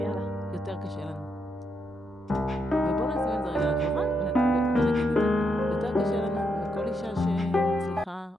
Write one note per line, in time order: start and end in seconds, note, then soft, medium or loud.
0.00 2.23 G2 soft
0.00 2.24 A#3 soft
0.00 2.24 D4 soft
0.00 2.24 G4 soft
0.00 0.83 A#4 soft
0.00 0.82 G5 soft
0.00 0.86 A#5 medium
2.30 3.53 C2 soft
2.71 3.56 D#4 medium
2.71 3.40 G4 soft
3.16 3.52 C5 soft
3.16 3.53 G5 soft
3.55 4.73 D2 soft
3.55 4.36 D4 medium
3.96 4.61 B4 soft
4.35 4.77 B3 medium
4.35 4.73 F5 soft
4.35 4.73 G5 soft
4.75 7.14 D#2 soft
4.75 5.17 A#3 medium
5.16 5.82 D#3 soft
5.16 5.97 G#3 medium
5.59 6.22 C5 soft
5.95 7.16 G3 medium
5.95 6.61 D#5 soft
6.37 7.01 G5 soft
6.76 7.17 C5 soft
7.16 8.04 F2 medium
7.54 8.04 G4 medium
7.54 8.04 C5 soft
7.97 8.04 D#5 soft
7.97 8.04 G#5 soft